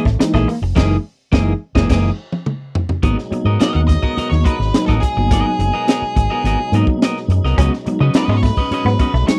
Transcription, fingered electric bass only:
0.05 A1
0.20 muted fingered electric bass stroke
0.34 A#1
0.61 F1
0.77 F#1
1.33 F#1
1.75 F#1
1.89 F#1
3.03 G#1
3.31 muted fingered electric bass stroke
3.45 G#2
3.60 muted fingered electric bass stroke
3.75 D#2
4.17 muted fingered electric bass stroke
4.32 D#2
4.59 G#1
4.75 muted fingered electric bass stroke
4.87 A1
5.17 G1
5.31 G#1
5.59 F#1
6.02 muted fingered electric bass stroke
6.16 G#1
6.44 G#1
6.72 G#2
7.28 F#2
7.43 C2
7.58 C#2
7.87 muted fingered electric bass stroke
8.01 C#3
8.14 muted fingered electric bass stroke
8.28 G#2
8.71 muted fingered electric bass stroke
8.85 G#2
9.14 B1
9.28 muted fingered electric bass stroke

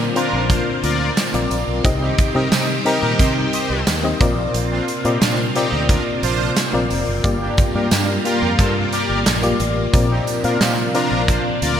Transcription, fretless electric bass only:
0.33 A#1
0.83 D2
1.34 A#1
1.51 A#1
1.68 B1
1.85 C2
2.35 C3
2.52 C3
3.03 A#2
3.19 C3
3.70 C2
3.87 D#2
4.21 A#1
4.54 A#1
5.05 A#2
5.22 A#2
5.72 D2
6.23 A#1
6.73 A#1
6.90 F1
7.07 F#1
7.24 G1
7.75 G2
7.91 G2
8.42 F2
8.59 G2
9.09 G1
9.26 A#1
9.60 A1
9.94 A#1
10.44 A#2
10.61 A#2
11.11 A#1
11.62 D2

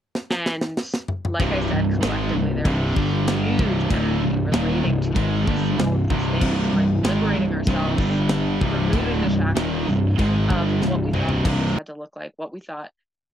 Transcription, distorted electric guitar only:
1.40 C2 G2 C3
1.72 C2 G2
2.02 G#2 D#3 G#3
2.34 C2 G2
2.65 C2 G2 C3
2.95 G2 D3 G3
3.59 C2 G2 C3
3.90 D2 A2 D3
4.21 C2 G2
4.52 D#2 A#2 D#3
4.84 C2 G2
5.15 G#2 D#3 G#3
5.47 G2 D3 G3
5.78 C2 G2
6.10 C2 G2 C3
6.42 C2 G2 C3
6.73 C2 G2
7.04 G#2 D#3 G#3
7.36 C2 G2
7.68 C2 G2 C3
7.99 G2 D3 G3
8.62 C2 G2 C3
8.93 D2 A2 D3
9.25 C2 G2
9.55 D#2 A#2 D#3
9.87 C2 G2
10.18 G#2 D#3 G#3
10.50 G2 D3 G3
10.82 C2 G2
11.14 C2 G2 C3
11.45 C2 G2 C3

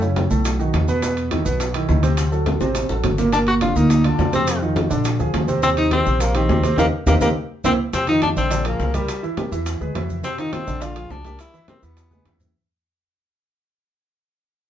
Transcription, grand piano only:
0.01 C#3 C#4 E4
0.30 A2 A3 A4
0.59 D#3 D#4 F#4
0.88 B2 B3 B4
1.03 B2 B3 B4
1.31 D#3 D#4 E4
1.45 B2 B3 B4
1.74 D#3 D#4 E4
1.88 D#3 D#4 E4
2.03 C3 C4 C5
2.32 F#3 F#4 A4
2.61 C3 C4 C5
2.89 F#3 F#4 A4
3.18 A#2 A#3 A#4
3.33 A#2 A#3 A#4
3.61 D3 D4 F4
3.75 A#2 A#3 A#4
4.05 D3 D4 F4
4.19 D3 D4 F4
4.33 C3 C4 C5
4.62 D#3 D#4 F4
4.90 D3 D4 D5
5.19 F3 F4 G#4
5.48 C3 C4 C5
5.63 C3 C4 C5
5.91 D#3 D#4 G4
6.06 C3 C4 C5
6.35 D#3 D#4 G4
6.49 D#3 D#4 G4
6.63 C3 C4 C5
6.78 C4 D#4 G4
7.07 C4 D#4 G4
7.22 C4 D#4 G4
7.65 A#3 C4 E4
7.93 C3 C4 C5
8.08 D#3 D#4 F4
8.36 D3 D4 D5
8.51 D3 D4 D5
8.65 F3 F4 G#4
8.94 G3 G4 A#4
9.23 E3 E4 E5
9.37 G3 G4 A#4
9.52 E3 E4 E5
9.81 G#3 G#4 B4
9.95 E3 E4 E5
10.23 C3 C4 C5
10.38 D#3 D#4 F4
10.67 D3 D4 D5
10.81 D3 D4 D5
10.96 F3 F4 G#4
11.25 G3 G4 A#4
11.54 E3 E4 E5
11.68 G3 G4 A#4
11.82 E3 E4 E5
12.11 G#3 G#4 B4
12.25 E3 E4 E5

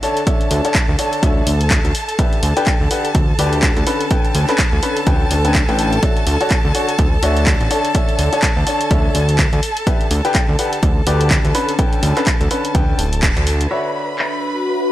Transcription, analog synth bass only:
0.51 D2
0.89 D2
1.23 D2
1.47 D2
1.85 D2
2.43 D2
2.81 D2
3.15 D2
3.39 D2
3.77 D2
4.35 D2
4.73 D2
5.07 D2
5.31 D2
5.69 A1
6.27 D2
6.65 D2
6.99 D2
7.23 D2
7.61 A1
8.19 D2
8.57 D2
8.91 D2
9.15 D2
9.53 D2
10.11 D2
10.49 D2
10.83 D2
11.07 D2
11.45 D2
12.03 D2
12.41 D2
12.75 D2
12.99 D1
13.37 D2

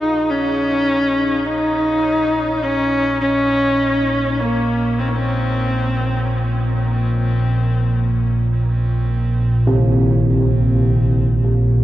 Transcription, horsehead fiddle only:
Already playing: D#4
0.30 C#4
1.46 D#4
2.63 C#4
3.21 C#4
4.40 A#3
4.99 C4
5.09 A#3
5.15 C4

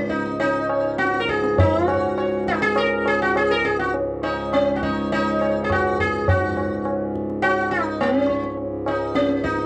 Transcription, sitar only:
Already playing: C#4
0.09 D#4
0.40 D#4
0.69 C#5
0.98 F#4
1.20 A#4
1.29 G#4
1.59 D#4
1.88 F#4 C#5
2.17 C#5
2.48 D#4
2.62 G#4
2.77 A#4
3.07 G#4
3.22 F#4
3.37 G#4
3.51 A#4
3.65 G#4
3.79 F#4
4.23 D#4 C#5
4.53 C#4
4.76 F#4
4.83 D#4 C#5
5.12 D#4 C#5
5.41 C#5
5.64 G#4
5.72 F#4
6.00 G#4
6.29 F#4
7.42 F#4
7.71 D#4
8.01 C#4
8.29 C#5
8.88 D#4
9.15 C#4
9.44 D#4

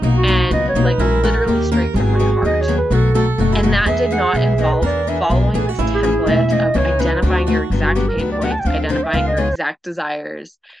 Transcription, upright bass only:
0.02 B1
0.51 C#2
0.74 B1
0.98 A#1
1.46 D#2
1.94 G#1
2.42 D#2
2.90 B1
3.38 F#1
3.86 E2
4.33 B1
4.82 E2
5.30 B1
5.54 A#1
5.78 A1
6.27 E1
6.75 C#2
7.23 D2
7.70 G1
8.17 D2
8.65 D2
9.13 C#2

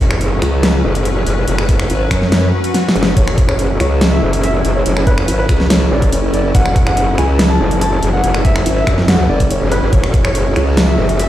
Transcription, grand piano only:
3.17 C#5
3.49 C#5
3.80 C#5
4.12 E5
4.43 E5
4.76 C#5
5.07 B4
5.39 B4
5.70 C#5
5.91 D5
6.13 C#5
6.34 D5
6.55 F#5
6.87 F#5
7.18 G#5
7.50 A5
7.81 A5
8.13 F#5
8.45 E5
8.77 E5
9.08 F#5
9.29 D5
9.51 C#5
9.72 B4
9.93 C#5
10.25 C#5
10.56 C#5
10.88 E5
11.20 E5

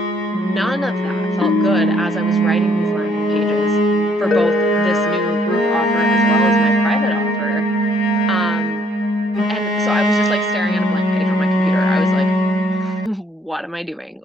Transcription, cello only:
Already playing: G#3
0.38 F#3
1.67 F3
2.95 G#3
4.23 G#3
5.51 A#3
9.35 G#3
10.64 F#3

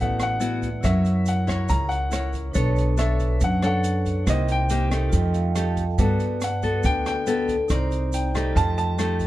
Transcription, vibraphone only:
Already playing: E4 B4 D5 F#5
0.81 E4 A#4
0.85 C#5 F#5
2.52 D4 B4 C#5
2.57 A5
4.23 D#4 A#4
4.28 C5 G5
5.09 F4 A4 D#5
5.15 G5
5.33 F5
5.55 A5
5.98 B4 D5 A5
7.68 D#4 C5 D5
7.73 A#5
8.53 F4 A4
8.57 D#5 G5

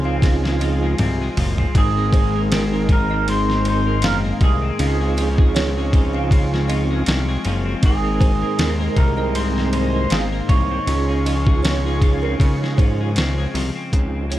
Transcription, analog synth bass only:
Already playing: C#2
0.99 C2
1.37 F#1
1.75 G#1
4.03 F#1
4.41 C2
4.79 C#2
7.07 C2
7.45 F#1
7.83 G#1
8.59 D#2
8.96 C2
10.11 G#1
10.49 C2
10.87 C#2
12.40 C#3
12.78 G#2
13.17 C#2
13.54 C2
13.93 C#2

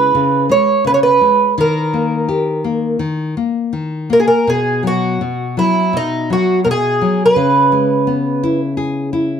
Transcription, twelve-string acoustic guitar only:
Already playing: B4
0.52 C#5
0.87 B4
0.94 C#5
1.03 B4
1.61 A#4
4.13 A#4
4.20 G#4
4.28 A#4
4.50 G#4
4.87 F#4
5.59 E4
5.97 D#4
6.33 F#4
6.65 A#4
6.71 G#4
7.26 B4

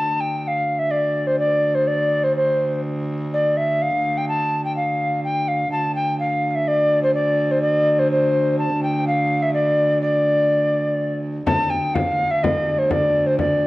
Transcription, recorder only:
Already playing: A5
0.21 G5
0.44 G5
0.48 F5
0.79 E5
0.91 D5
1.27 C5
1.39 D5
1.75 C5
1.87 D5
2.24 C5
2.36 C5
3.33 D5
3.57 E5
3.82 F5
4.18 G5
4.29 A5
4.65 G5
4.76 F5
5.24 G5
5.48 F5
5.72 A5
5.95 G5
6.19 F5
6.51 F5
6.55 E5
6.68 D5
7.03 C5
7.14 D5
7.51 C5
7.62 D5
7.99 C5
8.11 C5
8.59 A5
8.83 G5
9.07 F5
9.43 E5
9.54 D5
10.02 D5
11.46 A5
11.70 G5
11.95 F5
12.31 E5
12.43 D5
12.79 C5
12.91 D5
13.27 C5
13.39 D5

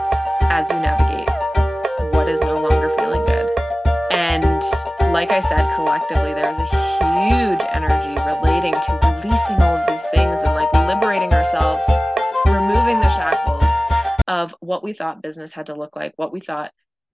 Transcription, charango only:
Already playing: G4 A#4 D5 G5 A#5
0.11 A#4 D5 G5 A#5
0.25 A#4 D5 A#5
0.40 G4 A#4 D5 G5 A#5
0.69 A#4 D5 G5 A#5
0.83 A#4 D5 A#5
0.98 G4 A#4 D5 G5 A#5
1.26 A#4 D5 G5 A#5
1.41 A#4 D5 A#5
1.55 G4 A#4 D5 G5 A#5
1.84 A#4 D5 G5 A#5
1.97 A#4 D5 A#5
2.13 G4 A#4 D#5 G5 A#5
2.41 A#4 D#5 G5 A#5
2.56 A#4 D#5 A#5
2.70 G4 A#4 D#5 G5 A#5
2.98 A#4 D#5 G5 A#5
3.12 A#4 D#5 A#5
3.26 A#4 D5 F5
3.56 A#4 D5 F5
3.70 D5 F5
3.85 A#4 D5 F5
4.13 A#4 D5 F5
4.27 D5 F5
4.42 G4 A#4 D5 G5 A#5
4.71 A#4 D5 G5 A#5
4.85 A#4 D5 A#5
4.99 G4 A#4 D5 G5 A#5
5.28 A#4 D5 G5 A#5
5.43 A#4 D5 A#5
5.57 G4 A#4 D5 G5 A#5
5.86 A#4 D5 G5 A#5
6.01 A#4 D5 A#5
6.15 G4 A#4 D5 G5 A#5
6.44 A#4 D5 G5 A#5
6.59 A#4 D5 A#5
6.73 G4 A#4 D#5 G5 A#5
7.01 A#4 D#5 G5 A#5
7.16 A#4 D#5 A#5
7.30 G4 A#4 D#5 G5 A#5
7.59 A#4 D#5 G5 A#5
7.75 A#4 D#5 A#5
7.89 G4 A#4 D5 G5 A#5
8.17 A#4 D5 G5 A#5
8.32 A#4 D5 A#5
8.47 G4 A#4 D5 G5 A#5
8.74 A#4 D5 G5 A#5
8.88 A#4 D5 A#5
9.02 A#4 D5 F5
9.31 A#4 D5 F5
9.46 D5 F5
9.60 A#4 D5 F5
9.88 A#4 D5 F5
10.03 D5 F5
10.17 G4 A#4 D#5 G5 A#5
10.45 A#4 D#5 G5 A#5
10.60 A#4 D#5 A#5
10.73 G4 A#4 D#5 G5 A#5
11.02 A#4 D#5 G5 A#5
11.17 A#4 D#5 A#5
11.31 A4 C5 F5
11.60 A4 C5 F5
11.74 C5 F5
11.88 A4 C5 F5
12.17 A4 C5 F5
12.32 C5 F5
12.46 G4 A#4 D5 G5 A#5
12.74 A#4 D5 G5 A#5
12.89 A#4 D5 A#5
13.03 G4 A#4 D5 G5 A#5
13.32 A#4 D5 G5 A#5
13.46 A#4 D5 A#5
13.61 A#4 D5 F5
13.90 A#4 D5 F5
14.05 D5 F5
14.18 A#4

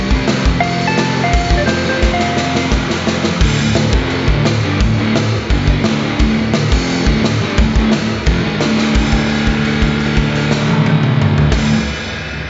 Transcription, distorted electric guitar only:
Already playing: G3 C4
0.11 C3 G3 C4
0.28 C3 G3 C4
0.45 F2 C3 F3
1.32 F2 C3 F3
1.51 F2 C3 F3
1.86 F2 C3 F3
2.71 F2 C3
2.75 F3
2.89 F2 C3 F3
3.42 D2 A2 D3
3.59 D2 A2
3.77 D2 A2
3.93 F2 C3 F3
4.28 D2 A2 D3
4.45 D2 A2
4.63 G2 D3 G3
4.81 D2 A2
4.97 D2 A2 D3
5.16 D2 A2
5.50 G2 D3 G3
5.84 D2 A2 D3
6.18 D2 A2 D3
6.37 D2 A2
6.54 D2 A2
6.72 F2 C3 F3
7.06 D2 A2 D3
7.23 D2 A2
7.41 G2 D3 G3
7.60 D2 A2
7.76 D2 A2 D3
7.94 D2 A2
8.28 F2 C3 F3
8.42 G#2 D#3 G#3
8.61 D2 A2 D3
8.94 D2 A2
8.98 D3
11.51 D2 A2 D3

